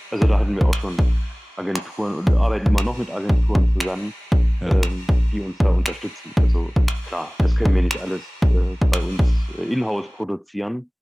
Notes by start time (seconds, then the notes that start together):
0.22 kick
0.61 kick
0.73 finger snap
0.99 kick
1.75 finger snap
2.27 kick
2.66 kick
2.78 finger snap
3.29 kick
3.55 kick
3.80 finger snap
4.32 kick
4.71 kick
4.83 finger snap
5.09 kick
5.60 kick
5.86 finger snap
6.37 kick
6.76 kick
6.88 finger snap
7.40 kick
7.65 kick
7.91 finger snap
8.42 kick
8.82 kick
8.93 finger snap
9.19 kick